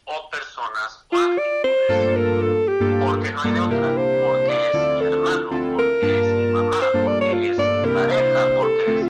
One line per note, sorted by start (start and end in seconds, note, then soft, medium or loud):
1.12 1.40 F4 medium
1.38 1.64 D5 loud
1.64 2.18 C5 loud
1.89 2.51 G2 medium
1.89 2.51 A#3 medium
1.89 2.51 D4 medium
1.89 2.51 F4 loud
1.89 2.51 A4 loud
2.16 2.44 A#4 medium
2.42 2.69 A4 medium
2.68 3.19 G4 medium
2.80 3.24 G2 medium
2.80 3.24 A#3 medium
2.80 3.24 D4 medium
2.80 3.24 F4 medium
2.80 3.24 A4 medium
3.44 3.70 G2 medium
3.44 3.69 A#3 medium
3.44 3.69 D4 medium
3.44 3.70 F4 medium
3.44 3.70 A4 loud
3.70 4.53 C3 medium
3.70 4.53 A#3 medium
3.70 4.53 D4 medium
3.70 4.53 E4 medium
3.70 4.53 G4 medium
3.70 3.99 A#4 medium
3.97 4.50 C5 loud
4.49 5.02 D5 loud
4.73 5.36 D3 medium
4.73 5.36 C4 medium
4.73 5.36 E4 medium
4.73 5.36 F4 medium
4.73 5.37 A4 medium
5.01 5.52 A4 medium
5.51 5.87 D3 medium
5.51 5.87 C4 medium
5.51 5.87 E4 medium
5.51 5.87 F4 medium
5.51 5.87 A4 medium
5.78 6.77 A#4 loud
6.02 6.65 G2 medium
6.02 6.65 A#3 medium
6.02 6.65 D4 medium
6.02 6.65 F4 medium
6.02 6.65 A5 loud
6.82 7.09 C5 medium
6.94 7.37 G2 medium
6.94 7.37 A#3 medium
6.94 7.38 D4 medium
6.94 7.38 F4 medium
6.94 7.38 A4 medium
7.07 7.20 D5 loud
7.21 7.35 C#5 loud
7.33 7.58 F4 medium
7.57 7.83 G2 medium
7.57 7.82 A#3 medium
7.57 7.82 D4 medium
7.57 7.84 F4 medium
7.57 7.84 A4 medium
7.57 7.86 D5 loud
7.83 8.66 C3 medium
7.83 8.67 A#3 medium
7.83 8.67 D4 medium
7.83 8.67 E4 medium
7.83 8.67 G4 medium
7.83 8.12 A#4 loud
8.11 8.64 C5 loud
8.63 9.04 A4 medium
8.86 9.08 D3 medium
8.86 9.08 A3 medium
8.86 9.08 C4 medium
8.86 9.08 F4 medium
8.86 9.08 E5 medium
9.02 9.08 F4 medium